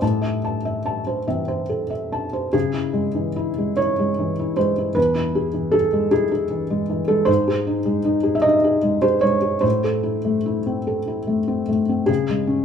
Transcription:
0.02 1.24 A2 soft
0.02 0.36 A5 soft
0.22 0.56 E5 soft
0.44 0.78 A5 soft
0.65 0.99 E5 soft
0.86 1.19 A5 soft
1.07 1.40 C5 soft
1.27 2.50 E3 soft
1.27 2.50 C4 soft
1.27 1.61 E5 soft
1.48 1.82 C5 soft
1.69 1.91 A4 soft
1.90 2.25 E5 soft
2.12 2.46 A5 soft
2.33 2.54 C5 soft
2.53 4.93 C#3 soft
2.53 3.78 G#4 medium
2.74 3.07 E4 soft
2.93 3.27 G#3 soft
3.15 3.49 E3 soft
3.36 3.70 E4 soft
3.58 3.91 G#3 soft
3.77 4.11 E4 soft
3.77 4.57 C#5 medium
3.99 4.31 G#3 soft
4.19 4.50 E3 soft
4.39 4.70 E4 soft
4.57 4.89 G#3 soft
4.57 4.96 C5 medium
4.78 4.97 E4 soft
4.95 7.24 E2 soft
4.95 5.74 B4 medium
5.15 5.47 E4 soft
5.35 5.67 G#4 soft
5.54 5.86 E3 soft
5.71 6.05 G#4 soft
5.71 6.12 A4 medium
5.93 6.24 G#3 soft
6.11 6.44 E4 soft
6.11 6.30 G#4 medium
6.32 6.63 G#4 soft
6.50 6.82 E3 soft
6.70 7.01 G#3 soft
6.90 7.20 E3 soft
7.08 7.28 G#3 soft
7.08 7.28 A4 medium
7.25 9.60 G#2 medium
7.25 8.36 C5 medium
7.48 7.78 G#4 soft
7.67 7.98 D#4 soft
7.86 8.17 G#3 soft
8.05 8.36 D#4 soft
8.23 8.55 G#4 soft
8.35 8.43 E5 medium
8.42 8.76 D#4 soft
8.42 9.03 D#5 medium
8.64 8.96 G#4 soft
8.83 9.15 G#3 soft
9.02 9.35 G#4 soft
9.02 9.23 C5 medium
9.21 9.56 G#3 soft
9.21 9.63 C#5 medium
9.42 9.63 G#4 soft
9.61 12.04 A2 soft
9.61 11.66 C5 medium
9.84 10.17 A4 soft
10.03 10.37 E4 soft
10.25 10.58 A3 soft
10.46 10.78 E4 soft
10.66 10.99 C4 soft
10.87 11.19 A4 soft
11.07 11.40 E4 soft
11.27 11.60 A3 soft
11.48 11.80 C4 soft
11.68 12.01 A3 soft
11.89 12.09 C4 soft
12.06 12.64 C#3 soft
12.06 12.64 G#4 medium
12.29 12.61 G#3 soft
12.47 12.64 C#4 soft

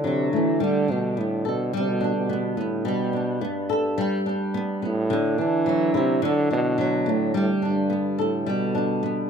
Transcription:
0.00 2.99 D3 medium
0.00 0.60 F#3 medium
0.00 0.32 A3 medium
0.00 0.88 D4 medium
0.00 0.66 E4 medium
0.06 0.33 C3 loud
0.33 0.64 E3 loud
0.33 1.17 A3 medium
0.60 0.92 D3 loud
0.60 1.72 G3 medium
0.88 1.20 B2 loud
0.88 2.00 D4 medium
1.17 1.48 A2 medium
1.17 2.28 B3 medium
1.45 1.74 B2 medium
1.45 3.69 A4 medium
1.73 1.82 B2 loud
1.73 2.84 G3 medium
1.81 1.90 C3 medium
1.88 2.16 B2 loud
2.01 3.13 D4 medium
2.16 2.60 B2 medium
2.29 2.56 B3 medium
2.57 2.87 A2 medium
2.57 3.40 B3 medium
2.85 3.45 B2 loud
2.85 3.96 G3 medium
3.13 4.26 D4 medium
3.41 4.54 G2 medium
3.41 4.53 B3 medium
3.69 5.94 A4 medium
3.98 5.15 G3 medium
4.26 5.38 D4 medium
4.54 4.81 B3 medium
4.82 5.41 A2 loud
4.82 5.16 B3 medium
5.10 6.22 D3 medium
5.38 5.97 E3 loud
5.38 6.50 D4 medium
5.66 6.77 F#3 medium
5.94 6.23 C3 loud
5.94 7.40 E4 medium
6.22 9.30 D3 medium
6.22 6.49 D3 loud
6.50 7.11 B2 loud
6.50 7.62 D4 medium
6.78 7.34 F#3 medium
7.06 7.36 A2 medium
7.06 7.89 A3 medium
7.34 7.49 A2 loud
7.34 8.46 G3 medium
7.62 8.22 G2 medium
7.62 8.74 D4 medium
7.90 9.02 B3 medium
8.18 8.51 A2 medium
8.18 9.30 A4 medium
8.46 9.30 B2 loud
8.46 9.30 G3 medium
8.75 9.30 D4 medium
9.03 9.30 B3 medium

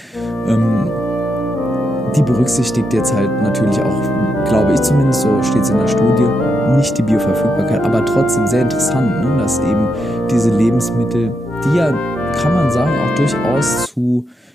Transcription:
0.14 1.52 A#1 soft
0.14 0.82 F3 soft
0.14 0.64 A#3 medium
0.14 0.82 A#4 soft
0.14 0.82 D5 soft
0.62 0.86 C4 soft
0.85 1.54 F3 soft
0.85 1.58 D4 medium
0.85 1.59 A#4 soft
0.85 1.54 D5 soft
1.56 2.28 C2 soft
1.56 2.24 F3 soft
1.56 2.02 C4 medium
1.56 2.28 A4 soft
1.56 2.28 D#5 soft
2.03 2.25 A3 medium
2.25 2.96 A#1 soft
2.25 2.98 F3 soft
2.25 2.97 A#3 medium
2.25 2.94 A#4 soft
2.25 2.95 D5 soft
2.95 4.32 C2 soft
2.95 3.64 D#3 soft
2.95 3.43 C4 medium
2.95 3.63 G4 soft
2.95 3.63 C5 soft
3.42 3.67 D4 medium
3.64 4.32 D#3 soft
3.64 4.33 D#4 medium
3.64 4.32 G4 soft
3.64 4.32 C5 soft
4.33 5.03 D2 medium
4.33 5.04 F3 medium
4.33 4.80 D4 medium
4.33 5.01 G4 soft
4.33 5.04 B4 medium
4.78 5.02 B3 medium
5.01 6.42 C2 soft
5.01 5.70 D#3 soft
5.01 5.70 C4 medium
5.01 5.72 G4 soft
5.01 5.37 C5 soft
5.37 5.73 D5 soft
5.71 6.42 D#3 medium
5.71 6.16 A3 medium
5.71 6.41 A4 soft
5.71 6.42 D#5 medium
6.16 6.42 C4 medium
6.40 6.85 A#1 soft
6.40 6.85 D3 soft
6.40 6.85 D4 medium
6.40 6.85 A#4 soft
6.40 6.85 F5 soft
7.08 7.81 G1 medium
7.08 7.81 D3 soft
7.08 7.57 D4 medium
7.08 7.75 A#4 soft
7.08 7.81 G5 soft
7.56 7.80 D#4 medium
7.78 8.50 A1 soft
7.78 8.14 C3 soft
7.78 8.48 F4 medium
7.78 8.49 F4 soft
7.78 8.51 F5 soft
8.14 8.52 D3 soft
8.49 9.21 G1 soft
8.49 9.23 D#3 soft
8.49 8.97 D#4 medium
8.49 9.23 A#4 soft
8.49 8.89 G5 soft
8.88 9.25 F5 soft
8.98 9.20 A#3 soft
9.21 9.97 F1 soft
9.21 9.94 F3 soft
9.21 9.93 C4 medium
9.21 9.95 A4 soft
9.21 9.95 D#5 soft
9.94 11.21 A#1 soft
9.94 11.18 F3 soft
9.94 11.18 A#3 medium
9.94 11.19 A#4 soft
9.94 11.19 D5 soft
11.44 12.12 A#1 soft
11.44 12.82 A#3 soft
11.44 12.18 G4 soft
11.44 11.95 A#4 medium
11.93 12.16 C5 medium
12.16 12.84 F1 soft
12.16 12.82 F4 soft
12.16 12.85 F4 soft
12.16 12.85 D5 medium
12.85 13.53 C2 soft
12.85 13.53 A3 soft
12.85 13.53 D#4 medium
12.85 13.86 F4 soft
12.85 13.30 C5 medium
13.31 13.54 A4 medium
13.54 13.86 A#1 soft
13.54 13.86 A#3 soft
13.54 13.86 D4 soft
13.54 13.79 A#4 medium
13.78 13.86 C5 medium

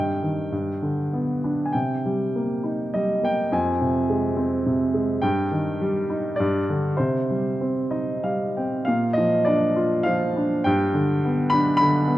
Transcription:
0.00 0.51 G2 soft
0.00 1.39 G5 medium
0.23 0.51 D#3 soft
0.52 1.70 G2 soft
0.82 1.71 D3 soft
1.13 1.72 B3 soft
1.44 1.73 D4 soft
1.65 1.73 G#5 soft
1.73 3.49 C3 soft
1.73 2.89 G5 soft
2.06 2.93 G3 soft
2.36 3.22 A#3 soft
2.64 3.50 D#4 soft
2.94 3.52 G3 soft
2.94 3.25 D#5 medium
3.23 3.52 A#3 soft
3.23 3.54 G5 medium
3.52 5.19 F2 soft
3.52 4.35 G#5 medium
3.81 4.65 C3 soft
4.10 4.93 G#3 soft
4.37 5.20 C4 soft
4.66 5.22 C3 soft
4.94 5.22 G#3 soft
5.22 6.35 G2 medium
5.22 6.41 G5 medium
5.52 6.36 D#3 soft
5.81 6.37 G3 soft
6.10 6.38 D#4 soft
6.36 6.97 G2 medium
6.36 6.98 D5 medium
6.69 6.98 D3 soft
6.97 8.83 C3 soft
6.97 8.18 C5 medium
7.30 8.22 G3 soft
7.61 8.56 C4 soft
7.91 8.83 D#4 soft
7.91 8.21 D#5 soft
8.23 8.84 G3 soft
8.23 8.53 F5 soft
8.57 8.86 C4 soft
8.57 8.85 G5 soft
8.85 10.62 A#2 medium
8.85 9.17 F5 medium
9.13 9.46 D#5 medium
9.18 10.05 F3 soft
9.45 10.35 D4 soft
9.45 10.07 D5 medium
9.76 10.63 F4 soft
10.03 10.64 F3 soft
10.03 10.60 F5 medium
10.36 10.65 D4 soft
10.64 12.18 G2 medium
10.64 11.53 G5 medium
10.94 11.79 D3 soft
11.25 12.06 B3 soft
11.50 12.18 D4 medium
11.50 11.75 B5 medium
11.77 12.18 B5 medium
11.81 12.18 D3 medium
12.08 12.18 B3 soft

